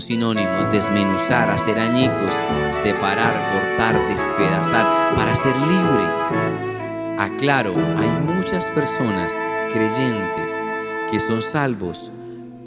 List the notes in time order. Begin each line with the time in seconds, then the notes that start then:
0.11 B4
0.35 E4 C#5
0.57 A1 A2 C#3 A3 B3 E4
0.76 F#5
0.83 B4 C#5 E5
1.28 E1 E2 C#3 A3 B3 E4 E5
1.55 E4 C#5
1.79 E5
2.00 A1 A2 C#3 A3 B3 E4 G#4 E5
2.27 A4 D5 F#5
2.48 D2 D3 F#3 A3 F#4
2.75 E5
2.96 G#4 D5
3.19 A1 A2 D3 F#3 A3 F#4 A4 D5
3.23 F#4
3.44 F#4
3.89 D2 D3 F#3 A3 F#4
3.93 B4
4.17 E4 G#4 C#5
4.38 E2 E3 G#3 B3 E4 G#4
4.65 G#4 B4 E5
5.10 B1 B2 E3 G#3 B3 G#4 E5
5.38 E4 G#4 C#5
5.61 E4 G#4 B4
5.82 E2 E3 G#3 B3 G#4
6.29 A1 C#3 E3 A3 E4 F#4 A4 C#5
6.80 E4
7.28 F#4
7.52 E4
7.75 E2 D3 E3 G#3 E4 B4 D5 E5
7.98 E2 D3 E3 G#3 B4 D5 E5
8.22 A1 C#4 E4 A4
8.27 A4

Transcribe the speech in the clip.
sinónimos, desmenuzar, hacer añicos, separar, cortar, despedazar, para ser libre. Aclaro, hay muchas personas creyentes que son salvos,